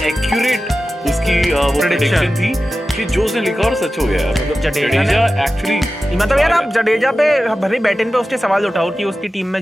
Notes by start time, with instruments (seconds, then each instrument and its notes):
Already playing: steel-string acoustic guitar D#3, accordion D#3 G#3 G4 C5, felt piano C5, synth texture G6
0.04 open hi-hat
0.10 open hi-hat
0.15 analog synth bass G#1, steel-string acoustic guitar C4, open hi-hat
0.22 open hi-hat
0.29 felt piano G5, open hi-hat
0.33 steel-string acoustic guitar D#3, shaker
0.39 shaker
0.44 shaker
0.48 steel-string acoustic guitar G#3, shaker
0.53 open hi-hat, shaker
0.69 accordion E3, felt piano F5, kick, open hi-hat, shaker
0.89 open hi-hat
1.06 analog synth bass A1, steel-string acoustic guitar E3, felt piano E5, shaker
1.25 steel-string acoustic guitar A3, shaker
1.41 steel-string acoustic guitar E3, accordion A3, finger snap, kick, open hi-hat, shaker
1.50 open hi-hat
1.56 open hi-hat
1.61 analog synth bass A1, steel-string acoustic guitar C4, open hi-hat
1.69 open hi-hat
1.75 open hi-hat
1.79 steel-string acoustic guitar E3, felt piano D5, shaker
1.98 analog synth bass A2, steel-string acoustic guitar A3, shaker
2.16 steel-string acoustic guitar C4, kick, open hi-hat, shaker
2.36 open hi-hat
2.54 analog synth bass A1, shaker
2.71 steel-string acoustic guitar E3, shaker
2.89 finger snap, kick, open hi-hat, shaker
3.08 analog synth bass A1, steel-string acoustic guitar C4, open hi-hat
3.27 steel-string acoustic guitar E3, shaker
3.45 steel-string acoustic guitar A3, open hi-hat, shaker
3.62 felt piano C5, kick, open hi-hat, shaker
3.82 open hi-hat
4.00 analog synth bass G1, steel-string acoustic guitar D3, shaker
4.05 accordion D4
4.18 steel-string acoustic guitar G3, shaker
4.35 steel-string acoustic guitar D3, felt piano D5, finger snap, kick, open hi-hat, shaker
4.55 analog synth bass G1, steel-string acoustic guitar C4, open hi-hat
4.74 steel-string acoustic guitar D3, shaker
4.90 analog synth bass G2, steel-string acoustic guitar G3, felt piano E5, shaker
5.08 accordion F3, steel-string acoustic guitar B3, felt piano F5, kick, open hi-hat
5.28 open hi-hat
5.47 analog synth bass G1, shaker
5.65 steel-string acoustic guitar D4, finger snap, open hi-hat, shaker
5.75 accordion B4
5.82 finger snap, kick, open hi-hat, shaker
6.01 analog synth bass G1, steel-string acoustic guitar G3, open hi-hat
6.20 steel-string acoustic guitar G3, shaker
6.38 steel-string acoustic guitar D3, open hi-hat, shaker
6.55 accordion E3, felt piano F5
6.92 steel-string acoustic guitar E3
7.01 accordion A3
7.11 steel-string acoustic guitar A3
7.28 steel-string acoustic guitar E3, felt piano E5
7.48 steel-string acoustic guitar C4
7.66 steel-string acoustic guitar E3
7.84 steel-string acoustic guitar A3, accordion C5 A5
8.02 steel-string acoustic guitar C4
8.57 steel-string acoustic guitar E3
8.74 felt piano D5
8.93 steel-string acoustic guitar C4
9.12 steel-string acoustic guitar E3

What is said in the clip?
एक्यूरेट उसकी वो. प्रिडिक्शन थी कि जो उसने लिखा और सच हो गया यार मतलब जडेजा एक्चुअली मतलब यार आप जडेजा पे भले बैटिंग पे उसके सवाल उठाओ कि उसकी टीम में